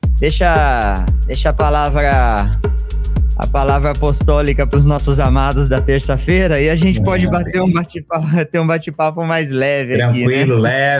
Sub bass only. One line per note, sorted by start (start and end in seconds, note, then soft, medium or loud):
0.30 0.50 G#1 loud
0.82 0.93 G#1 medium
0.96 1.16 G#1 medium
1.34 1.55 G#1 medium
1.86 2.07 G#1 medium
2.38 2.59 G#1 loud
2.90 3.01 G#1 medium
3.04 3.24 G#1 medium
3.42 3.63 G#1 medium
3.95 4.16 G#1 medium
4.47 4.68 G#1 loud
4.99 5.10 G#1 medium
5.13 5.33 G#1 medium
5.51 5.72 G#1 medium
6.03 6.24 G#1 medium
6.56 6.77 G#1 loud
7.08 7.19 G#1 medium
7.22 7.42 G#1 medium
7.60 7.81 G#1 medium
8.12 8.33 G#1 loud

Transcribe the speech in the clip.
Deixa, deixa a palavra a palavra apostólica para os nossos amados da terça-feira e a gente pode bater um bate-papo, ter um bate-papo mais leve Tranquilo, aqui, né?